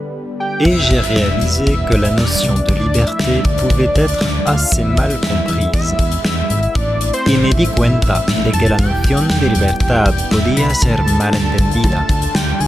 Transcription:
Already playing: D3 G3 B3 B4
0.40 G5
0.65 E1 E3 G3 B3 E5, kick, crash
0.91 kick, closed hi-hat
1.03 closed hi-hat
1.16 E1 E5, snare
1.41 E1, closed hi-hat
1.55 closed hi-hat
1.67 E1 E5, kick, closed hi-hat
1.92 E1, kick, closed hi-hat
2.05 closed hi-hat
2.18 E1 D5, snare
2.43 C2, closed hi-hat
2.56 closed hi-hat
2.69 D2 F3 A3 D4 D5, kick, closed hi-hat
2.94 closed hi-hat
3.07 E5, closed hi-hat
3.19 D2, snare
3.45 D2 D5, kick, closed hi-hat
3.58 closed hi-hat
3.70 D2, kick, closed hi-hat
3.95 D2, kick, closed hi-hat
4.08 closed hi-hat
4.21 D2, snare
4.47 D2 F5, closed hi-hat
4.59 closed hi-hat
4.72 E2 G#3 B3 E4 E5, kick, closed hi-hat
4.97 kick, closed hi-hat
5.10 closed hi-hat
5.23 E2 E5, snare
5.48 E2, closed hi-hat
5.61 closed hi-hat
5.74 E2 E5, kick, closed hi-hat
5.99 E2, kick, closed hi-hat
6.11 closed hi-hat
6.24 E2 E5, snare
6.50 G#1, closed hi-hat
6.63 closed hi-hat
6.75 A1 A3 C4 D5, kick, closed hi-hat
7.01 closed hi-hat
7.13 C5, closed hi-hat
7.26 A1, snare
7.51 A1 E5, kick, closed hi-hat
7.65 closed hi-hat
7.77 A1, kick, closed hi-hat
8.02 A1, kick, closed hi-hat
8.15 closed hi-hat
8.28 A1, snare
8.53 F1 A5, closed hi-hat
8.66 closed hi-hat
8.79 E1 G3 B3 G5, kick, closed hi-hat
9.04 kick, closed hi-hat
9.17 closed hi-hat
9.30 E1 G5, snare
9.55 E1, closed hi-hat
9.68 closed hi-hat
9.80 E1 G5, kick, closed hi-hat
10.06 E1, kick, closed hi-hat
10.18 closed hi-hat
10.31 E1 E5, snare
10.57 C2 B5, closed hi-hat
10.70 closed hi-hat
10.82 D2 A3 D4 F4 A5, kick, closed hi-hat
11.08 closed hi-hat
11.20 closed hi-hat
11.33 D2 A5, snare
11.58 D2, kick, closed hi-hat
11.71 closed hi-hat
11.84 D2 A5, kick, closed hi-hat
12.09 D2, kick, closed hi-hat
12.22 closed hi-hat
12.35 D2 G5, snare
12.60 D2 G#5, open hi-hat

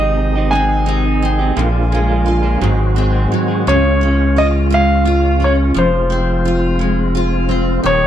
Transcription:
Already playing: G#1 C3 D#3 G#3 C4 D#4 G#4 D#5
0.00 C4 D#4 G4
0.35 C4 D#4 G4
0.51 G#3 C4 D#4 G#5
0.86 G#3 C4 D#4 G4
1.05 C4 D#4
1.22 C4
1.39 C4 D#4 G4
1.56 A#1 A#2 D3 F3 G#3 A#3 D4 F4
1.91 F3 G#3 D4 F4
2.08 F3 G#3 D4 F4
2.26 F4
2.43 F3 G#3 D4 F4
2.61 G#1 G#2 D#3 F#3 G#3 C4 F#4 G#4
2.95 F#3 G#3 C4 G#4
3.13 F#3 G#3 C4 G#4
3.32 F#3
3.48 F#3 G#3 C4 G#4
3.67 C#2 C#3 G#3 C#4 F4 C#5
4.01 C#4
4.36 F4 D#5
4.70 G#3 F5
5.05 F4
5.40 C#4
5.44 C#5
5.74 F1 F3 C4
5.78 C5
6.10 C4
6.45 F4
6.79 G#3
7.15 F4
7.49 C4
7.83 D#1 D#3 A#3 D#4 G4 C#5

